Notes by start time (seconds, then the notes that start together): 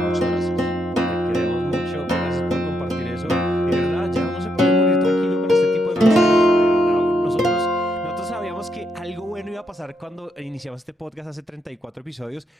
Already playing: F2 A3 C4 D#4
0.21 C4
0.58 C4
0.96 F2 C4
1.34 C4
1.73 C4
2.09 F2 C4
2.51 C4
2.90 C4
3.30 F2 C4
3.72 C4
4.16 C4
4.59 F#3 C#4
5.05 A#4
5.50 A#4
5.96 F2
6.01 A3
6.06 C4
6.10 D#4
6.16 F4
7.39 C5
7.45 F5